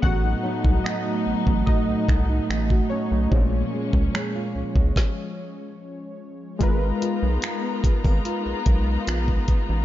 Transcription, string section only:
\new Staff \with { instrumentName = "String section" } { \time 4/4 \key gis \dorian \tempo 4 = 73 <fis b dis'>1 | <gis ais cis'>2 r2 | <gis b dis' eis' ais''>1 | }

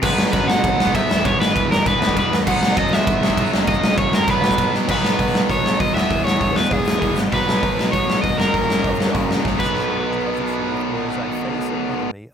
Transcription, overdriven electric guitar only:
\new Staff \with { instrumentName = "Overdriven electric guitar" } { \time 4/4 \key b \major \tempo 4 = 198 b'4 b'8 fis''4. e''4 | cis''8 b'4 ais'8 b'4 b'8. r16 | fis''4 dis''8 e''2~ e''8 | dis''4 cis''8 ais'8 b'4. r8 |
b'2 cis''4 dis''8 e''8~ | e''8 cis''4 b'8 gis'4. r8 | b'2 cis''4 dis''8 ais'8~ | ais'2. r8 b'8~ |
b'1~ | b'1 | }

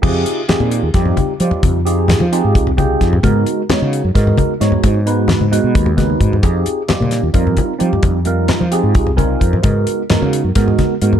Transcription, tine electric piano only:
\new Staff \with { instrumentName = "Tine electric piano" } { \time 7/8 \key aes \lydian \tempo 4 = 131 << { r2. r8 | r2 r8 g''4 | r2. r8 | r2. r8 |
r2. r8 | r2 r8 aes''8 c''8 | r2. r8 | } \\ { <c' ees' f' g' aes'>4 <c' ees' f' g' aes'>4 <g c' ees' f' g'>4 <g c' ees' f' g'>8~ | <g c' ees' f' g'>8 <c' ees' f' g' aes'>4 <c' ees' f' g' aes'>4 <c' ees' f' g' aes'>4 | <aes ces' ees' ges' bes'>4 <aes ces' ees' ges' des''>4 <aes ces' ees' ges' bes'>4 <aes ces' ees' ges' des''>8~ | <aes ces' ees' ges' des''>8 <aes ces' ees' ges' ces''>4 <aes ces' ees' ges' ces''>4 <aes ces' ees' ges' ces''>4 |
<c' ees' f' g' aes'>4 <g c' ees' f' g'>4 <g c' ees' f' bes'>4 <g c' ees' f' g'>8~ | <g c' ees' f' g'>8 <g c' ees' f' bes'>4 <c' ees' f' g' aes'>4 <g c' ees' f' bes'>4 | <aes ces' ees' ges' bes'>4 <aes ces' ees' ges' bes'>4 <aes ces' ees' ges' bes'>4 <aes ces' ees' ges' bes'>8 | } >> }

